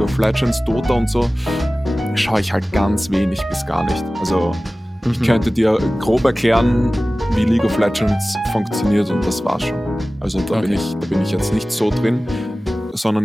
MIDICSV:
0, 0, Header, 1, 5, 480
1, 0, Start_track
1, 0, Key_signature, 5, "minor"
1, 0, Tempo, 381679
1, 1041, Time_signature, 3, 2, 24, 8
1, 16246, End_track
2, 0, Start_track
2, 0, Title_t, "Grand piano"
2, 0, Program_c, 0, 0
2, 431, Note_on_c, 0, 75, 85
2, 571, Note_off_c, 0, 75, 0
2, 595, Note_on_c, 0, 76, 75
2, 858, Note_on_c, 0, 52, 58
2, 873, Note_on_c, 0, 56, 55
2, 884, Note_on_c, 0, 59, 55
2, 887, Note_on_c, 0, 64, 70
2, 1014, Note_off_c, 0, 52, 0
2, 1021, Note_off_c, 0, 56, 0
2, 1027, Note_off_c, 0, 59, 0
2, 1027, Note_off_c, 0, 76, 0
2, 1028, Note_off_c, 0, 64, 0
2, 1074, Note_on_c, 0, 78, 97
2, 1370, Note_off_c, 0, 78, 0
2, 1837, Note_on_c, 0, 56, 67
2, 1838, Note_on_c, 0, 52, 73
2, 1840, Note_on_c, 0, 75, 90
2, 1849, Note_on_c, 0, 59, 67
2, 1855, Note_on_c, 0, 63, 83
2, 1985, Note_off_c, 0, 56, 0
2, 1986, Note_off_c, 0, 52, 0
2, 1991, Note_off_c, 0, 59, 0
2, 1994, Note_off_c, 0, 63, 0
2, 1998, Note_off_c, 0, 75, 0
2, 2019, Note_on_c, 0, 76, 80
2, 2324, Note_on_c, 0, 54, 65
2, 2325, Note_on_c, 0, 58, 55
2, 2328, Note_on_c, 0, 59, 58
2, 2339, Note_on_c, 0, 63, 71
2, 2460, Note_off_c, 0, 76, 0
2, 2504, Note_on_c, 0, 78, 86
2, 2691, Note_off_c, 0, 78, 0
2, 2934, Note_off_c, 0, 54, 0
2, 2935, Note_off_c, 0, 58, 0
2, 2936, Note_off_c, 0, 59, 0
2, 2942, Note_off_c, 0, 63, 0
2, 3424, Note_on_c, 0, 54, 68
2, 3433, Note_on_c, 0, 58, 67
2, 3440, Note_on_c, 0, 59, 67
2, 3446, Note_on_c, 0, 63, 76
2, 3725, Note_off_c, 0, 54, 0
2, 3730, Note_off_c, 0, 58, 0
2, 3733, Note_off_c, 0, 59, 0
2, 3736, Note_off_c, 0, 63, 0
2, 3949, Note_on_c, 0, 73, 77
2, 4251, Note_off_c, 0, 73, 0
2, 4259, Note_on_c, 0, 75, 92
2, 4409, Note_off_c, 0, 75, 0
2, 4442, Note_on_c, 0, 79, 67
2, 4737, Note_off_c, 0, 79, 0
2, 4748, Note_on_c, 0, 80, 101
2, 4882, Note_on_c, 0, 55, 61
2, 4884, Note_on_c, 0, 58, 55
2, 4887, Note_on_c, 0, 61, 58
2, 4894, Note_off_c, 0, 80, 0
2, 4904, Note_on_c, 0, 63, 64
2, 4912, Note_on_c, 0, 79, 85
2, 5174, Note_off_c, 0, 55, 0
2, 5175, Note_off_c, 0, 58, 0
2, 5177, Note_off_c, 0, 61, 0
2, 5185, Note_off_c, 0, 63, 0
2, 5212, Note_off_c, 0, 79, 0
2, 5220, Note_on_c, 0, 82, 93
2, 5361, Note_on_c, 0, 54, 59
2, 5370, Note_off_c, 0, 82, 0
2, 5380, Note_on_c, 0, 56, 53
2, 5384, Note_on_c, 0, 59, 47
2, 5390, Note_on_c, 0, 62, 63
2, 5410, Note_on_c, 0, 80, 81
2, 5654, Note_off_c, 0, 54, 0
2, 5663, Note_off_c, 0, 56, 0
2, 5665, Note_off_c, 0, 59, 0
2, 5668, Note_off_c, 0, 62, 0
2, 6633, Note_on_c, 0, 55, 62
2, 6640, Note_on_c, 0, 58, 65
2, 6641, Note_on_c, 0, 61, 61
2, 6657, Note_on_c, 0, 63, 71
2, 6778, Note_off_c, 0, 80, 0
2, 6784, Note_off_c, 0, 55, 0
2, 6788, Note_off_c, 0, 58, 0
2, 6788, Note_off_c, 0, 61, 0
2, 6796, Note_off_c, 0, 63, 0
2, 7277, Note_on_c, 0, 55, 59
2, 7287, Note_on_c, 0, 58, 55
2, 7302, Note_on_c, 0, 61, 51
2, 7305, Note_on_c, 0, 63, 71
2, 8016, Note_off_c, 0, 55, 0
2, 8021, Note_off_c, 0, 58, 0
2, 8028, Note_off_c, 0, 61, 0
2, 8030, Note_off_c, 0, 63, 0
2, 8226, Note_on_c, 0, 54, 69
2, 8239, Note_on_c, 0, 58, 61
2, 8245, Note_on_c, 0, 59, 58
2, 8245, Note_on_c, 0, 63, 82
2, 8283, Note_on_c, 0, 71, 89
2, 8525, Note_on_c, 0, 62, 45
2, 8548, Note_off_c, 0, 62, 0
2, 8567, Note_off_c, 0, 63, 0
2, 8574, Note_off_c, 0, 71, 0
2, 8586, Note_on_c, 0, 63, 63
2, 8729, Note_off_c, 0, 63, 0
2, 8771, Note_on_c, 0, 66, 74
2, 9057, Note_off_c, 0, 66, 0
2, 9060, Note_on_c, 0, 70, 85
2, 9205, Note_off_c, 0, 70, 0
2, 9236, Note_on_c, 0, 71, 82
2, 9528, Note_off_c, 0, 71, 0
2, 9548, Note_on_c, 0, 73, 93
2, 9574, Note_off_c, 0, 54, 0
2, 9581, Note_off_c, 0, 58, 0
2, 9584, Note_off_c, 0, 59, 0
2, 9673, Note_on_c, 0, 55, 64
2, 9683, Note_on_c, 0, 58, 55
2, 9689, Note_off_c, 0, 73, 0
2, 9690, Note_on_c, 0, 61, 57
2, 9700, Note_on_c, 0, 63, 69
2, 9730, Note_on_c, 0, 75, 97
2, 9963, Note_off_c, 0, 55, 0
2, 9968, Note_off_c, 0, 58, 0
2, 9971, Note_off_c, 0, 61, 0
2, 9976, Note_off_c, 0, 63, 0
2, 10015, Note_off_c, 0, 75, 0
2, 10040, Note_on_c, 0, 76, 96
2, 10174, Note_off_c, 0, 76, 0
2, 10201, Note_on_c, 0, 79, 88
2, 10489, Note_off_c, 0, 79, 0
2, 10500, Note_on_c, 0, 80, 113
2, 10643, Note_off_c, 0, 80, 0
2, 10673, Note_on_c, 0, 79, 92
2, 10946, Note_on_c, 0, 44, 67
2, 10952, Note_on_c, 0, 54, 67
2, 10962, Note_on_c, 0, 58, 66
2, 10968, Note_on_c, 0, 59, 65
2, 10969, Note_on_c, 0, 63, 79
2, 11027, Note_off_c, 0, 79, 0
2, 11094, Note_off_c, 0, 44, 0
2, 11097, Note_off_c, 0, 54, 0
2, 11102, Note_off_c, 0, 58, 0
2, 11105, Note_off_c, 0, 59, 0
2, 11105, Note_off_c, 0, 63, 0
2, 11138, Note_on_c, 0, 73, 69
2, 11141, Note_on_c, 0, 61, 55
2, 11437, Note_off_c, 0, 73, 0
2, 11437, Note_on_c, 0, 71, 86
2, 11438, Note_off_c, 0, 61, 0
2, 11443, Note_on_c, 0, 68, 61
2, 11450, Note_on_c, 0, 59, 62
2, 11460, Note_on_c, 0, 66, 58
2, 11580, Note_off_c, 0, 59, 0
2, 11583, Note_on_c, 0, 54, 50
2, 11589, Note_on_c, 0, 58, 45
2, 11599, Note_on_c, 0, 59, 43
2, 11605, Note_on_c, 0, 63, 56
2, 11876, Note_off_c, 0, 54, 0
2, 11879, Note_off_c, 0, 58, 0
2, 11884, Note_off_c, 0, 59, 0
2, 11887, Note_off_c, 0, 63, 0
2, 12030, Note_off_c, 0, 71, 0
2, 12033, Note_off_c, 0, 68, 0
2, 12042, Note_off_c, 0, 66, 0
2, 12095, Note_on_c, 0, 75, 84
2, 12102, Note_on_c, 0, 71, 64
2, 12108, Note_on_c, 0, 63, 62
2, 12108, Note_on_c, 0, 68, 59
2, 12388, Note_on_c, 0, 52, 60
2, 12395, Note_off_c, 0, 63, 0
2, 12395, Note_off_c, 0, 75, 0
2, 12398, Note_off_c, 0, 71, 0
2, 12398, Note_on_c, 0, 56, 55
2, 12399, Note_on_c, 0, 59, 51
2, 12401, Note_off_c, 0, 68, 0
2, 12413, Note_on_c, 0, 63, 59
2, 12534, Note_off_c, 0, 52, 0
2, 12539, Note_off_c, 0, 56, 0
2, 12540, Note_off_c, 0, 59, 0
2, 12547, Note_off_c, 0, 63, 0
2, 13001, Note_on_c, 0, 64, 47
2, 13015, Note_on_c, 0, 56, 44
2, 13020, Note_on_c, 0, 59, 45
2, 13032, Note_on_c, 0, 63, 53
2, 13481, Note_off_c, 0, 64, 0
2, 13488, Note_off_c, 0, 56, 0
2, 13491, Note_off_c, 0, 59, 0
2, 13497, Note_off_c, 0, 63, 0
2, 13514, Note_on_c, 0, 52, 59
2, 13526, Note_on_c, 0, 56, 55
2, 13528, Note_on_c, 0, 59, 54
2, 13539, Note_on_c, 0, 63, 62
2, 13802, Note_off_c, 0, 52, 0
2, 13808, Note_off_c, 0, 56, 0
2, 13809, Note_off_c, 0, 59, 0
2, 13815, Note_off_c, 0, 63, 0
2, 13976, Note_on_c, 0, 54, 58
2, 13992, Note_on_c, 0, 56, 47
2, 13996, Note_on_c, 0, 71, 52
2, 14000, Note_on_c, 0, 63, 63
2, 14014, Note_on_c, 0, 73, 68
2, 14021, Note_on_c, 0, 61, 53
2, 14314, Note_off_c, 0, 71, 0
2, 14315, Note_off_c, 0, 73, 0
2, 14319, Note_off_c, 0, 61, 0
2, 14320, Note_off_c, 0, 63, 0
2, 14333, Note_on_c, 0, 71, 71
2, 14339, Note_on_c, 0, 63, 64
2, 14340, Note_on_c, 0, 68, 62
2, 14347, Note_on_c, 0, 66, 66
2, 14921, Note_off_c, 0, 71, 0
2, 14924, Note_off_c, 0, 63, 0
2, 14925, Note_off_c, 0, 68, 0
2, 14929, Note_off_c, 0, 66, 0
2, 14982, Note_on_c, 0, 63, 62
2, 14982, Note_on_c, 0, 75, 73
2, 14987, Note_on_c, 0, 71, 55
2, 14993, Note_on_c, 0, 68, 57
2, 15281, Note_off_c, 0, 63, 0
2, 15281, Note_off_c, 0, 75, 0
2, 15284, Note_off_c, 0, 71, 0
2, 15287, Note_off_c, 0, 68, 0
2, 15333, Note_off_c, 0, 54, 0
2, 15341, Note_off_c, 0, 56, 0
2, 15421, Note_on_c, 0, 54, 51
2, 15433, Note_on_c, 0, 58, 51
2, 15436, Note_on_c, 0, 59, 55
2, 15452, Note_on_c, 0, 63, 66
2, 15719, Note_off_c, 0, 54, 0
2, 15725, Note_off_c, 0, 58, 0
2, 15726, Note_off_c, 0, 59, 0
2, 15734, Note_off_c, 0, 63, 0
2, 15918, Note_on_c, 0, 54, 56
2, 15926, Note_on_c, 0, 58, 52
2, 15934, Note_on_c, 0, 66, 61
2, 15937, Note_on_c, 0, 59, 48
2, 16246, Note_off_c, 0, 54, 0
2, 16246, Note_off_c, 0, 58, 0
2, 16246, Note_off_c, 0, 59, 0
2, 16246, Note_off_c, 0, 66, 0
2, 16246, End_track
3, 0, Start_track
3, 0, Title_t, "Upright bass"
3, 0, Program_c, 1, 32
3, 76, Note_on_c, 1, 36, 82
3, 544, Note_off_c, 1, 36, 0
3, 569, Note_on_c, 1, 35, 87
3, 863, Note_off_c, 1, 35, 0
3, 1056, Note_on_c, 1, 32, 82
3, 1516, Note_off_c, 1, 32, 0
3, 1535, Note_on_c, 1, 35, 86
3, 1997, Note_off_c, 1, 35, 0
3, 2006, Note_on_c, 1, 37, 80
3, 2473, Note_off_c, 1, 37, 0
3, 2489, Note_on_c, 1, 44, 84
3, 2787, Note_off_c, 1, 44, 0
3, 2973, Note_on_c, 1, 42, 85
3, 3437, Note_off_c, 1, 42, 0
3, 3449, Note_on_c, 1, 40, 88
3, 3915, Note_off_c, 1, 40, 0
3, 3930, Note_on_c, 1, 39, 75
3, 4396, Note_off_c, 1, 39, 0
3, 4402, Note_on_c, 1, 37, 79
3, 4872, Note_off_c, 1, 37, 0
3, 4880, Note_on_c, 1, 39, 81
3, 5350, Note_off_c, 1, 39, 0
3, 5357, Note_on_c, 1, 40, 82
3, 5828, Note_off_c, 1, 40, 0
3, 5836, Note_on_c, 1, 42, 82
3, 6307, Note_off_c, 1, 42, 0
3, 6319, Note_on_c, 1, 40, 88
3, 6789, Note_off_c, 1, 40, 0
3, 6809, Note_on_c, 1, 39, 78
3, 7273, Note_off_c, 1, 39, 0
3, 7281, Note_on_c, 1, 37, 89
3, 7450, Note_off_c, 1, 37, 0
3, 7450, Note_on_c, 1, 34, 57
3, 7593, Note_off_c, 1, 34, 0
3, 7601, Note_on_c, 1, 31, 67
3, 7751, Note_off_c, 1, 31, 0
3, 7765, Note_on_c, 1, 34, 95
3, 8229, Note_off_c, 1, 34, 0
3, 8238, Note_on_c, 1, 32, 85
3, 8704, Note_off_c, 1, 32, 0
3, 8729, Note_on_c, 1, 35, 85
3, 8883, Note_on_c, 1, 32, 64
3, 8902, Note_off_c, 1, 35, 0
3, 9042, Note_off_c, 1, 32, 0
3, 9048, Note_on_c, 1, 30, 73
3, 9193, Note_off_c, 1, 30, 0
3, 9201, Note_on_c, 1, 40, 98
3, 9664, Note_off_c, 1, 40, 0
3, 9677, Note_on_c, 1, 39, 84
3, 10142, Note_off_c, 1, 39, 0
3, 10148, Note_on_c, 1, 43, 93
3, 10617, Note_off_c, 1, 43, 0
3, 10623, Note_on_c, 1, 46, 93
3, 11094, Note_off_c, 1, 46, 0
3, 11110, Note_on_c, 1, 44, 75
3, 11577, Note_off_c, 1, 44, 0
3, 11584, Note_on_c, 1, 39, 80
3, 12053, Note_off_c, 1, 39, 0
3, 12068, Note_on_c, 1, 35, 81
3, 12536, Note_off_c, 1, 35, 0
3, 12551, Note_on_c, 1, 37, 74
3, 13017, Note_off_c, 1, 37, 0
3, 13044, Note_on_c, 1, 39, 83
3, 13505, Note_off_c, 1, 39, 0
3, 13518, Note_on_c, 1, 40, 80
3, 13982, Note_off_c, 1, 40, 0
3, 14004, Note_on_c, 1, 44, 76
3, 14465, Note_off_c, 1, 44, 0
3, 14489, Note_on_c, 1, 46, 75
3, 14949, Note_off_c, 1, 46, 0
3, 14968, Note_on_c, 1, 47, 78
3, 15429, Note_off_c, 1, 47, 0
3, 15450, Note_on_c, 1, 44, 75
3, 15911, Note_off_c, 1, 44, 0
3, 15926, Note_on_c, 1, 39, 79
3, 16222, Note_off_c, 1, 39, 0
3, 16246, End_track
4, 0, Start_track
4, 0, Title_t, "Muted upright bass strokes"
4, 891, Note_on_c, 9, 29, 43
4, 1017, Note_off_c, 9, 29, 0
4, 2825, Note_on_c, 9, 29, 37
4, 2950, Note_off_c, 9, 29, 0
4, 16246, End_track
5, 0, Start_track
5, 0, Title_t, "Drums"
5, 86, Note_on_c, 9, 44, 52
5, 92, Note_on_c, 9, 38, 64
5, 211, Note_off_c, 9, 44, 0
5, 218, Note_off_c, 9, 38, 0
5, 414, Note_on_c, 9, 38, 38
5, 540, Note_off_c, 9, 38, 0
5, 566, Note_on_c, 9, 38, 49
5, 692, Note_off_c, 9, 38, 0
5, 885, Note_on_c, 9, 36, 59
5, 1011, Note_off_c, 9, 36, 0
5, 1045, Note_on_c, 9, 25, 44
5, 1045, Note_on_c, 9, 38, 47
5, 1171, Note_off_c, 9, 38, 0
5, 1520, Note_on_c, 9, 44, 51
5, 1526, Note_on_c, 9, 38, 57
5, 1646, Note_off_c, 9, 44, 0
5, 1652, Note_off_c, 9, 38, 0
5, 1855, Note_on_c, 9, 38, 42
5, 1981, Note_off_c, 9, 38, 0
5, 1994, Note_on_c, 9, 44, 56
5, 2001, Note_on_c, 9, 38, 68
5, 2120, Note_off_c, 9, 44, 0
5, 2126, Note_off_c, 9, 38, 0
5, 2329, Note_on_c, 9, 38, 36
5, 2454, Note_off_c, 9, 38, 0
5, 2479, Note_off_c, 9, 25, 0
5, 2479, Note_on_c, 9, 25, 52
5, 2479, Note_on_c, 9, 38, 45
5, 2605, Note_off_c, 9, 38, 0
5, 2955, Note_on_c, 9, 44, 66
5, 2962, Note_on_c, 9, 38, 60
5, 3081, Note_off_c, 9, 44, 0
5, 3088, Note_off_c, 9, 38, 0
5, 3283, Note_on_c, 9, 38, 39
5, 3409, Note_off_c, 9, 38, 0
5, 3449, Note_on_c, 9, 38, 46
5, 3575, Note_off_c, 9, 38, 0
5, 3928, Note_off_c, 9, 25, 0
5, 3928, Note_on_c, 9, 25, 44
5, 3928, Note_on_c, 9, 38, 43
5, 4054, Note_off_c, 9, 38, 0
5, 4248, Note_on_c, 9, 36, 56
5, 4374, Note_off_c, 9, 36, 0
5, 4413, Note_on_c, 9, 38, 45
5, 4538, Note_off_c, 9, 38, 0
5, 4882, Note_on_c, 9, 44, 65
5, 4888, Note_on_c, 9, 38, 63
5, 5008, Note_off_c, 9, 44, 0
5, 5014, Note_off_c, 9, 38, 0
5, 5211, Note_on_c, 9, 38, 37
5, 5337, Note_off_c, 9, 38, 0
5, 5361, Note_off_c, 9, 25, 0
5, 5361, Note_on_c, 9, 25, 54
5, 5361, Note_on_c, 9, 38, 48
5, 5487, Note_off_c, 9, 38, 0
5, 5521, Note_on_c, 9, 38, 29
5, 5647, Note_off_c, 9, 38, 0
5, 5688, Note_on_c, 9, 38, 45
5, 5814, Note_off_c, 9, 38, 0
5, 5843, Note_on_c, 9, 44, 52
5, 5849, Note_on_c, 9, 38, 65
5, 5968, Note_off_c, 9, 44, 0
5, 5975, Note_off_c, 9, 38, 0
5, 6322, Note_on_c, 9, 38, 46
5, 6447, Note_off_c, 9, 38, 0
5, 6805, Note_off_c, 9, 25, 0
5, 6805, Note_on_c, 9, 25, 57
5, 6805, Note_on_c, 9, 38, 45
5, 6931, Note_off_c, 9, 38, 0
5, 7274, Note_on_c, 9, 38, 44
5, 7400, Note_off_c, 9, 38, 0
5, 7752, Note_on_c, 9, 44, 64
5, 7758, Note_on_c, 9, 38, 71
5, 7877, Note_off_c, 9, 44, 0
5, 7884, Note_off_c, 9, 38, 0
5, 8236, Note_off_c, 9, 25, 0
5, 8236, Note_on_c, 9, 25, 45
5, 8236, Note_on_c, 9, 38, 49
5, 8362, Note_off_c, 9, 38, 0
5, 8709, Note_on_c, 9, 44, 60
5, 8715, Note_on_c, 9, 38, 65
5, 8835, Note_off_c, 9, 44, 0
5, 8841, Note_off_c, 9, 38, 0
5, 9030, Note_on_c, 9, 38, 41
5, 9156, Note_off_c, 9, 38, 0
5, 9189, Note_on_c, 9, 38, 48
5, 9314, Note_off_c, 9, 38, 0
5, 9660, Note_off_c, 9, 25, 0
5, 9660, Note_on_c, 9, 25, 52
5, 9660, Note_on_c, 9, 38, 44
5, 9785, Note_off_c, 9, 38, 0
5, 10147, Note_on_c, 9, 38, 45
5, 10273, Note_off_c, 9, 38, 0
5, 10618, Note_on_c, 9, 44, 56
5, 10625, Note_on_c, 9, 38, 70
5, 10744, Note_off_c, 9, 44, 0
5, 10750, Note_off_c, 9, 38, 0
5, 10960, Note_on_c, 9, 38, 43
5, 11086, Note_off_c, 9, 38, 0
5, 11118, Note_off_c, 9, 25, 0
5, 11118, Note_on_c, 9, 25, 44
5, 11118, Note_on_c, 9, 38, 38
5, 11243, Note_off_c, 9, 38, 0
5, 11589, Note_on_c, 9, 44, 46
5, 11595, Note_on_c, 9, 38, 53
5, 11714, Note_off_c, 9, 44, 0
5, 11721, Note_off_c, 9, 38, 0
5, 11915, Note_on_c, 9, 38, 33
5, 12041, Note_off_c, 9, 38, 0
5, 12072, Note_on_c, 9, 38, 43
5, 12198, Note_off_c, 9, 38, 0
5, 12565, Note_off_c, 9, 25, 0
5, 12565, Note_on_c, 9, 25, 42
5, 12565, Note_on_c, 9, 38, 39
5, 12690, Note_off_c, 9, 38, 0
5, 12877, Note_on_c, 9, 36, 42
5, 13003, Note_off_c, 9, 36, 0
5, 13043, Note_on_c, 9, 44, 49
5, 13049, Note_on_c, 9, 38, 55
5, 13168, Note_off_c, 9, 44, 0
5, 13175, Note_off_c, 9, 38, 0
5, 13524, Note_on_c, 9, 38, 43
5, 13650, Note_off_c, 9, 38, 0
5, 13846, Note_on_c, 9, 38, 45
5, 13972, Note_off_c, 9, 38, 0
5, 14002, Note_off_c, 9, 25, 0
5, 14002, Note_on_c, 9, 25, 48
5, 14002, Note_on_c, 9, 38, 40
5, 14128, Note_off_c, 9, 38, 0
5, 14318, Note_on_c, 9, 36, 75
5, 14320, Note_on_c, 9, 51, 74
5, 14444, Note_off_c, 9, 36, 0
5, 14446, Note_off_c, 9, 51, 0
5, 14473, Note_on_c, 9, 44, 55
5, 14599, Note_off_c, 9, 44, 0
5, 14804, Note_on_c, 9, 38, 37
5, 14930, Note_off_c, 9, 38, 0
5, 14969, Note_on_c, 9, 38, 42
5, 15095, Note_off_c, 9, 38, 0
5, 15445, Note_off_c, 9, 25, 0
5, 15445, Note_on_c, 9, 25, 44
5, 15445, Note_on_c, 9, 38, 39
5, 15570, Note_off_c, 9, 38, 0
5, 15916, Note_on_c, 9, 44, 62
5, 15922, Note_on_c, 9, 38, 56
5, 16042, Note_off_c, 9, 44, 0
5, 16048, Note_off_c, 9, 38, 0
5, 16246, Note_off_c, 9, 25, 0
5, 16246, End_track
0, 0, End_of_file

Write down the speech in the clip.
of Legends, Dota und so, schaue ich halt ganz wenig bis gar nicht. Also mhm. ich könnte dir grob erklären, wie League of Legends funktioniert und das war's schon. Also da, okay. bin ich, da bin ich jetzt nicht so drin, sondern